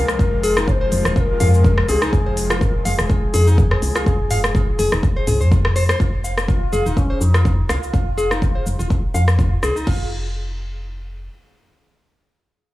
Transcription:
Already playing: C3 F3 G#3 F4 A#4
0.08 cross-stick, shaker
0.19 F1 F4, kick, shaker
0.43 G#4, open hi-hat, shaker
0.57 D#4, cross-stick, shaker
0.68 C5 C#5, kick, mid tom, shaker
0.81 C5
0.92 F1, open hi-hat, shaker
1.05 D#1 F4, cross-stick, shaker
1.16 F1 F4 C5, kick, shaker
1.20 A#4
1.40 F2 F5, mid tom, open hi-hat, shaker
1.54 shaker
1.64 F2 F4, kick, shaker
1.78 cross-stick
1.89 C2 G#4, open hi-hat, shaker
2.02 D#4, cross-stick, shaker
2.13 F1, kick, shaker
2.26 C5
2.37 open hi-hat, shaker
2.50 F4, cross-stick, shaker
2.56 C5
2.61 F4 A#4, kick, mid tom, shaker
2.79 A#4
2.85 F1 G#4 F5, open hi-hat, shaker
2.99 D#1, cross-stick, shaker
3.10 F1 F4, kick, shaker
3.34 F2 G#4, open hi-hat, shaker
3.47 D#4, shaker
3.58 F2, kick, mid tom, shaker
3.71 C5, cross-stick
3.82 C2, open hi-hat, shaker
3.95 F4, cross-stick, shaker
4.06 F1 F4, kick, shaker
4.31 F5, mid tom, open hi-hat, shaker
4.44 cross-stick, shaker
4.55 F4, kick, mid tom, shaker
4.79 F1 G#4, open hi-hat, shaker
4.92 D#1 D#4, cross-stick, shaker
5.03 F1, kick, shaker
5.16 C5
5.27 C2 G#4, mid tom, open hi-hat, shaker
5.41 F2 C5, shaker
5.52 F4, kick, shaker
5.65 cross-stick
5.76 C5, open hi-hat, shaker
5.89 C5, cross-stick, shaker
6.00 F1 F4, kick, shaker
6.24 F5, shaker
6.38 cross-stick, shaker
6.48 F4 F#4, kick, shaker
6.53 F4
6.73 F1 G#4, shaker
6.86 D#1 D#4, shaker
6.97 F1 C#4, kick, shaker
7.10 C5
7.21 F2 D#4, shaker
7.34 F4, cross-stick, shaker
7.45 F2 F4, kick, shaker
7.69 C2 F4 F5, cross-stick, shaker
7.83 shaker
7.93 F1 F4, kick, shaker
8.18 G#4, shaker
8.31 D#4, cross-stick, shaker
8.42 kick, shaker
8.55 C5
8.66 F1, shaker
8.79 D#1 F4, shaker
8.90 F1 F4, kick, shaker
9.14 F2 F5, shaker
9.28 cross-stick, shaker
9.39 F2 F4, kick, shaker
9.63 C2 G#4, cross-stick, shaker
9.76 D#4, shaker
9.87 F1 F4, kick, crash

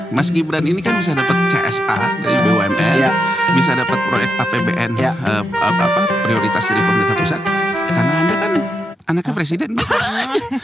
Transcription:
0.19 F3
0.59 E3
0.86 G3 F4
1.17 G4
1.29 F3
1.69 G4, muted clean electric guitar stroke
1.96 G3 A#4
2.26 D5
2.39 F3
2.69 C5
2.79 E3
3.06 G3 A#4
3.36 A#4
3.48 F3
3.89 G3 C5
4.16 G3
4.59 F3
4.99 E3
5.27 G3
5.53 A#4
5.69 F3
5.80 D5
6.08 G3 C5
6.34 G3 A#4
6.63 G4
6.80 F3
7.15 E3 F4
7.45 G3 G4
7.74 E4
7.89 F3
8.29 G3
8.56 G3

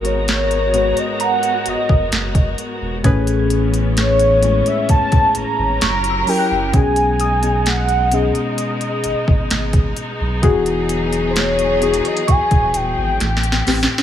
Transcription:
Already playing: G#1 G#2 G#3 B3 D#4 F#4 A#4 A#5
0.03 G#2 G#3 B3 F#4 C#5, closed hi-hat
0.28 C#5, snare, closed hi-hat
0.51 closed hi-hat
0.73 G#2 G#3 B3 F#4 B4, closed hi-hat
0.97 D#5, closed hi-hat
1.20 F#5 A#5, closed hi-hat
1.43 closed hi-hat
1.66 F#1 D#5, closed hi-hat
1.89 F#1, kick
2.12 F#1, snare, closed hi-hat
2.35 kick, closed hi-hat
2.58 closed hi-hat
2.81 E1
3.03 A1 A2 E3 A3 B3 C#4 G#4 B4 G#6, kick, closed hi-hat
3.27 closed hi-hat
3.50 closed hi-hat
3.74 closed hi-hat
3.97 C#5, snare, closed hi-hat
4.20 closed hi-hat
4.42 A2 G#3 A3 C#4 C#5, closed hi-hat
4.66 E5, closed hi-hat
4.89 A5, kick, closed hi-hat
5.12 kick, closed hi-hat
5.35 G#1 A#5, closed hi-hat
5.58 G#1
5.81 F#1 F#3 E4 G4 A#4 C#6, snare, closed hi-hat
6.04 closed hi-hat
6.10 E6
6.26 F#3 C#4 E4 G4 A#4 G5, open hi-hat
6.38 F#6
6.51 F#1
6.72 B1 B2 G#3 B3 C#4 D#4 G#4 G#5, kick, closed hi-hat
6.96 closed hi-hat
7.20 D#6, closed hi-hat
7.42 B2 B3 C#4 D#4 G#4, closed hi-hat
7.66 F#5, snare, closed hi-hat
7.89 closed hi-hat
8.11 B2 B3 C#4 D#4 G#4 D#5, closed hi-hat
8.35 closed hi-hat
8.58 closed hi-hat
8.81 closed hi-hat
9.04 G#1, closed hi-hat
9.28 G#1, kick
9.51 G#1, snare, closed hi-hat
9.73 kick, closed hi-hat
9.97 closed hi-hat
10.20 B1
10.42 E1 E3 F#3 B3 D#4 F#4 G#4, kick, closed hi-hat
10.66 closed hi-hat
10.89 closed hi-hat
11.13 closed hi-hat
11.30 C5
11.36 C#5, snare, closed hi-hat
11.59 closed hi-hat
11.80 E3 B3 D#4 F#4 G#4, closed hi-hat
11.94 closed hi-hat
12.05 D#5, closed hi-hat
12.17 closed hi-hat
12.28 G#5 C#6, kick, closed hi-hat
12.51 D#1, kick, closed hi-hat
12.69 G#5
12.74 D#1 G5, closed hi-hat
12.97 G#1
13.20 A1 A3 C4 G4, snare, closed hi-hat
13.37 snare
13.43 closed hi-hat
13.52 snare
13.65 A1 A2 A3 C4 G4 B4, snare, open hi-hat
13.83 snare
13.98 snare

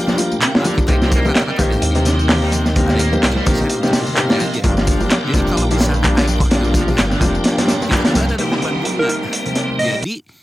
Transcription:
Already playing: D4 A#4 F5 G5
0.08 G2 F3 G3 A#3 D4, snare, tambourine, low conga
0.18 F3 G3 A#3 F4, closed hi-hat, tambourine
0.32 tambourine, high conga
0.41 C3, clap, closed hi-hat, tambourine
0.55 F2 F3 G3 A#3 F4, snare
0.64 D3 F3 G3 A#3 D4, closed hi-hat, tambourine, low conga
0.78 kick, tambourine
0.88 C2 C3 A#3 C4 D#4 G4 D#5 G5, kick, closed hi-hat, tambourine
1.02 C3, snare, tambourine
1.11 A#3, kick, closed hi-hat, tambourine, high conga
1.25 A#3 C4 D#4 G4, tambourine, low conga
1.35 snare, clap, closed hi-hat, tambourine
1.49 G3
1.59 A#1 D#3 A#3 C4 D#4 G4, kick, closed hi-hat, tambourine
1.72 tambourine
1.82 D#2, closed hi-hat, tambourine
1.95 C3 A#3 C4 D#4 G4, closed hi-hat, tambourine, low conga
2.05 snare, closed hi-hat, tambourine
2.19 tambourine, high conga
2.29 A#3 C4 D#4 G4, snare, clap, open hi-hat, tambourine
2.42 G3
2.52 C3, closed hi-hat, tambourine, low conga
2.66 snare, tambourine
2.76 C3 A#3 C4 D#4 G4, kick, closed hi-hat, tambourine
2.89 C3, snare, tambourine
2.99 A#3, closed hi-hat, tambourine, high conga
3.13 A#3 C4 D#4 G4, tambourine, low conga
3.23 C2, snare, clap, closed hi-hat, tambourine
3.36 G3, snare, high conga
3.46 A#1 D#3 A#3 C4 D#4 G4, kick, closed hi-hat, tambourine
3.60 tambourine
3.69 closed hi-hat, tambourine
3.83 C3 A#3 C4 D#4 G4, snare, tambourine, low conga
3.93 snare, open hi-hat, tambourine
4.07 tambourine, high conga
4.16 A#3 C4 D#4 G4, clap, closed hi-hat, tambourine
4.30 G3, snare, open hi-hat
4.40 C3, tambourine, low conga
4.54 closed hi-hat, tambourine
4.64 G1 G2 F3 G3 A#3 D4 A#4 G5, kick, closed hi-hat, tambourine
4.77 G2, snare, tambourine
4.87 F3, kick, closed hi-hat, tambourine, high conga
5.00 F3 G3 A#3 D4, tambourine, low conga
5.10 snare, clap, closed hi-hat, tambourine
5.24 D3
5.33 F1 C3 F3 G3 A#3 D4, kick, closed hi-hat, tambourine
5.47 tambourine
5.57 A#1, closed hi-hat, tambourine
5.71 G2 F3 G3 A#3 D4, closed hi-hat, tambourine, low conga
5.81 snare, closed hi-hat, tambourine
5.94 tambourine, high conga
6.04 F3 G3 A#3 D4, kick, clap, closed hi-hat, tambourine
6.17 D3, snare, closed hi-hat
6.27 G2, tambourine, low conga
6.40 kick, closed hi-hat, tambourine
6.51 G2 F3 G3 A#3 D4, snare, closed hi-hat, tambourine
6.64 G2, tambourine
6.74 F3, kick, closed hi-hat, tambourine, high conga
6.88 F3 G3 A#3 D4, tambourine, low conga
6.98 G1, snare, clap, closed hi-hat, tambourine
7.11 D3, snare, tambourine, high conga
7.21 F1 C3 F3 G3 A#3 D4, kick, closed hi-hat, tambourine
7.35 tambourine
7.44 snare, closed hi-hat, tambourine
7.58 G2 F3 G3 A#3 D4, snare, closed hi-hat, tambourine, low conga
7.68 snare, closed hi-hat, tambourine
7.81 snare, tambourine, high conga
7.91 F3 G3 A#3 D4, kick, clap, closed hi-hat, tambourine
8.05 D3, snare, closed hi-hat, tambourine
8.14 C2 G2, snare, closed hi-hat, tambourine, low conga
8.29 tambourine
8.38 C3 G3 A#3 C4 D#4 G4 A#4, closed hi-hat, downlifter
8.52 C3, snare
8.62 A#3, closed hi-hat, high conga
8.76 low conga
8.85 closed hi-hat
8.99 G3 A#4
9.09 D#3, closed hi-hat
9.33 closed hi-hat
9.46 C3, closed hi-hat, low conga
9.55 snare, closed hi-hat
9.70 high conga
9.79 D#5, open hi-hat
9.93 G3

